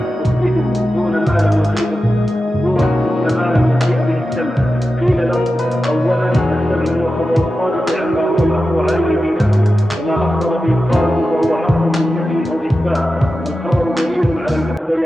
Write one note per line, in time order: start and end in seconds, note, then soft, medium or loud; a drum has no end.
0.00 2.75 G#3 medium
0.00 2.73 A#3 medium
0.00 2.74 B3 medium
0.00 2.76 D#4 medium
0.00 0.74 F#4 medium
0.00 2.77 F#4 medium
0.00 2.75 D#5 medium
0.25 1.10 B1 medium
0.25 kick medium
0.25 closed hi-hat soft
0.75 2.77 G#4 medium
0.75 closed hi-hat medium
1.26 1.69 G#1 medium
1.26 kick medium
1.26 closed hi-hat medium
1.39 closed hi-hat medium
1.52 closed hi-hat medium
1.65 closed hi-hat medium
1.77 muted fingered electric bass stroke soft
1.77 clap loud
1.77 closed hi-hat medium
2.03 2.24 A#1 medium
2.28 closed hi-hat medium
2.54 2.75 F#1 medium
2.76 3.00 B1 loud
2.76 6.31 B2 medium
2.76 6.29 A#3 medium
2.76 6.31 A#3 medium
2.76 6.30 C#4 medium
2.76 12.91 D#5 loud
2.76 kick loud
2.76 closed hi-hat medium
2.80 6.31 D#4 medium
2.80 6.33 F#4 medium
3.29 muted fingered electric bass stroke soft
3.29 closed hi-hat medium
3.55 4.20 B2 medium
3.55 kick loud
3.81 clap loud
3.81 closed hi-hat medium
4.32 muted fingered electric bass stroke soft
4.32 closed hi-hat medium
4.57 5.43 B1 medium
4.57 kick medium
4.82 closed hi-hat medium
5.08 kick medium
5.33 5.57 A#4 medium
5.33 closed hi-hat medium
5.46 closed hi-hat medium
5.59 5.83 B4 medium
5.59 closed hi-hat medium
5.71 closed hi-hat medium
5.84 6.08 C#5 medium
5.84 clap loud
5.84 closed hi-hat medium
6.10 6.58 B4 medium
6.32 7.21 E2 medium
6.32 14.77 F#3 medium
6.32 10.36 B3 medium
6.32 10.37 D#4 medium
6.32 10.88 F#4 medium
6.32 10.88 G#4 medium
6.32 kick loud
6.32 closed hi-hat medium
6.36 10.38 F#4 medium
6.36 10.39 G#4 medium
6.86 closed hi-hat medium
7.36 kick loud
7.36 closed hi-hat medium
7.88 clap loud
7.88 closed hi-hat medium
8.13 muted fingered electric bass stroke soft
8.38 9.24 E2 medium
8.38 kick medium
8.38 closed hi-hat medium
8.89 closed hi-hat medium
9.40 9.83 G#2 medium
9.40 kick medium
9.40 closed hi-hat medium
9.53 closed hi-hat medium
9.66 closed hi-hat medium
9.78 closed hi-hat medium
9.91 muted fingered electric bass stroke soft
9.91 clap loud
9.91 closed hi-hat medium
10.16 10.38 E2 medium
10.41 closed hi-hat medium
10.67 10.89 B1 medium
10.90 11.14 E2 loud
10.90 14.77 B3 medium
10.90 14.77 D#4 medium
10.90 kick loud
10.90 closed hi-hat medium
10.94 14.77 E4 medium
10.94 14.77 G#4 medium
11.43 muted fingered electric bass stroke soft
11.43 closed hi-hat medium
11.69 12.33 E3 medium
11.69 kick loud
11.94 clap loud
11.94 closed hi-hat medium
12.45 muted fingered electric bass stroke soft
12.45 closed hi-hat soft
12.70 13.56 E2 medium
12.70 kick loud
12.95 14.77 C#4 medium
12.95 closed hi-hat medium
13.21 kick medium
13.46 closed hi-hat medium
13.72 kick loud
13.97 clap loud
13.97 closed hi-hat medium
14.23 kick loud
14.48 14.77 D#2 medium
14.48 open hi-hat medium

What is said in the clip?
أثبته دون ما لم يجيب دون ما لم يجيء به السمع. قيل له أولا السمع هو خبر الصادق عما هو الأمر عليه في نفسه. فما أخبر به الصادق فهو حق من نفي أو إثبات والخبر دليل على المخبر